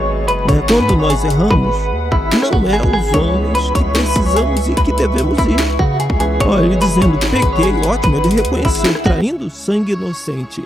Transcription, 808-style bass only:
0.00 0.30 G#1 loud
0.28 0.48 F#1 loud
0.48 0.81 G#1 loud
0.79 0.89 G#2 loud
0.89 1.48 G#1 loud
1.51 1.93 G#1 loud
1.91 2.11 D#2 loud
2.12 2.31 G#1 loud
2.53 2.82 G#1 loud
2.83 3.13 G#1 loud
3.14 3.73 C#2 loud
3.75 4.14 C#2 loud
4.16 4.75 C#2 loud
4.77 5.36 C#2 loud
5.38 5.78 C#2 loud
5.79 6.09 C#3 loud
6.10 6.39 C#2 loud
6.40 6.83 G#1 loud
6.81 7.01 F#1 loud
7.02 7.34 G#1 loud
7.32 7.42 G#2 loud
7.42 8.01 G#1 loud
8.04 8.46 G#1 loud
8.44 8.64 D#2 loud
8.65 8.84 G#1 loud
9.06 9.21 G#1 loud

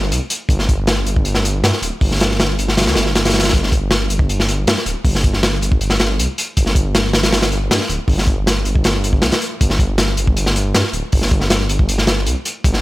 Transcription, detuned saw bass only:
0.00 0.13 G1 loud
0.11 0.20 C2 loud
0.49 1.04 G1 loud
1.06 1.62 G1 loud
1.63 1.72 G2 medium
1.82 1.91 D1 medium
2.01 2.57 G1 loud
2.58 2.77 G1 loud
2.77 2.88 G1 medium
2.87 2.95 D2 loud
2.96 3.51 G1 medium
3.53 4.08 G1 loud
4.10 4.65 G1 loud
4.67 4.75 G2 medium
4.86 4.94 D1 medium
5.05 5.60 G1 loud
5.62 6.20 G1 loud
6.19 6.27 C2 loud
6.57 7.12 G1 loud
7.14 7.69 G1 loud
7.71 7.79 G2 medium
7.89 7.98 D1 medium
8.08 8.64 G1 loud
8.65 9.24 G1 loud
9.22 9.31 C2 loud
9.61 10.16 G1 loud
10.17 10.73 G1 loud
10.74 10.83 G2 medium
10.93 11.02 D1 medium
11.13 11.68 G1 loud
11.69 12.28 G1 loud
12.26 12.35 C2 loud
12.64 12.81 G1 loud

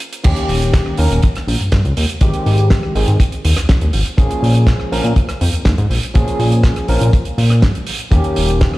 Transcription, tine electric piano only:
0.24 0.95 D#3 medium
0.24 0.95 A#3 medium
0.24 0.96 C#4 medium
0.24 0.96 G4 loud
0.98 1.19 D#3 medium
0.98 1.20 A#3 medium
0.98 1.20 C#4 medium
0.98 1.20 A#4 medium
2.20 2.92 D#3 medium
2.20 2.92 G#3 medium
2.20 2.93 C4 medium
2.20 2.93 G4 loud
2.95 3.16 D#3 medium
2.95 3.17 G#3 medium
2.95 3.17 C4 medium
2.95 3.17 G#4 medium
4.17 4.89 F3 medium
4.17 4.89 A#3 medium
4.17 4.89 C#4 medium
4.17 4.90 G#4 medium
4.92 5.13 F3 medium
4.92 5.13 A#3 medium
4.92 5.13 C#4 medium
4.92 5.13 A#4 medium
6.14 6.85 F3 medium
6.14 6.86 A#3 medium
6.14 6.86 C#4 medium
6.14 6.86 G#4 loud
6.88 7.10 F3 medium
6.88 7.10 A#3 medium
6.88 7.10 C#4 medium
6.88 7.10 A#4 medium
8.11 8.78 D#3 medium
8.11 8.78 A#3 medium
8.11 8.78 C#4 medium
8.11 8.78 G4 loud

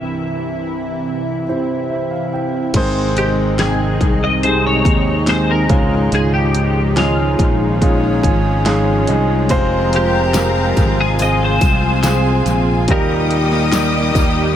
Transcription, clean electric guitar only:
0.00 2.29 E5 medium
3.18 3.29 G4 medium
3.60 4.25 G#4 medium
4.24 4.43 D#5 medium
4.43 4.65 C5 loud
4.67 5.29 C#5 medium
5.29 5.50 C5 medium
5.51 6.09 A#4 medium
6.15 6.33 G#4 medium
6.34 6.99 G4 medium
6.98 8.20 F4 medium
9.96 11.00 G4 medium
11.01 11.21 G#4 medium
11.22 11.43 D#5 loud
11.44 12.95 C5 loud
12.91 14.55 A#4 medium

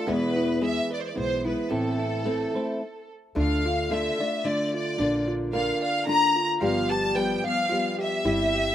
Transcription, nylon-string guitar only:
0.07 0.61 E2 medium
0.07 0.61 B2 medium
0.07 0.61 E3 medium
0.07 0.60 G#3 medium
0.07 0.61 B3 medium
0.07 0.62 E4 medium
0.61 1.15 E3 medium
0.61 1.15 G#3 medium
0.61 1.16 B3 medium
0.61 1.17 E4 medium
1.15 1.44 E3 soft
1.15 1.44 G#3 medium
1.15 1.44 B3 medium
1.15 1.43 E4 medium
1.44 1.69 E3 soft
1.44 1.70 G#3 soft
1.44 1.70 B3 soft
1.44 1.70 E4 soft
1.70 2.25 A2 medium
1.70 2.24 E3 medium
1.70 2.25 A3 medium
1.70 2.25 C4 medium
1.70 2.25 E4 medium
2.25 2.54 E3 medium
2.25 2.55 A3 medium
2.25 2.54 C4 medium
2.25 2.53 E4 medium
2.55 2.81 A3 soft
2.55 2.81 C4 soft
2.55 2.81 E4 soft
3.35 3.90 D3 medium
3.35 3.89 A3 medium
3.35 3.91 D4 medium
3.35 3.91 F4 medium
3.90 4.20 D3 medium
3.90 4.20 A3 medium
3.90 4.19 D4 medium
3.90 4.18 F4 medium
4.20 4.44 A3 soft
4.20 4.44 D4 soft
4.20 4.45 F4 soft
4.44 4.99 D3 medium
4.44 4.99 A3 medium
4.44 5.00 D4 medium
4.44 5.00 F4 medium
4.99 5.53 A#2 medium
4.99 5.53 D3 medium
4.99 5.52 A#3 medium
4.99 5.54 D4 medium
4.99 5.55 F4 medium
5.53 6.06 D3 medium
5.53 6.06 A#3 medium
5.53 6.07 D4 medium
5.53 6.09 F4 medium
6.07 6.60 D3 medium
6.07 6.62 A#3 medium
6.07 6.61 D4 soft
6.07 6.62 F4 medium
6.61 7.15 G2 medium
6.61 7.16 D3 medium
6.61 7.14 F3 medium
6.61 7.16 G3 medium
6.61 7.16 B3 medium
6.61 7.16 G4 medium
7.16 7.45 F3 medium
7.16 7.44 G3 medium
7.16 7.43 B3 medium
7.16 7.43 G4 medium
7.45 7.70 F3 soft
7.45 7.70 G3 soft
7.45 7.70 B3 soft
7.45 7.70 G4 soft
7.71 8.24 F3 soft
7.71 8.23 G3 medium
7.71 8.25 B3 medium
7.71 8.24 G4 medium
8.24 8.75 G3 medium
8.24 8.75 C4 medium
8.24 8.75 E4 medium
8.24 8.75 G4 medium

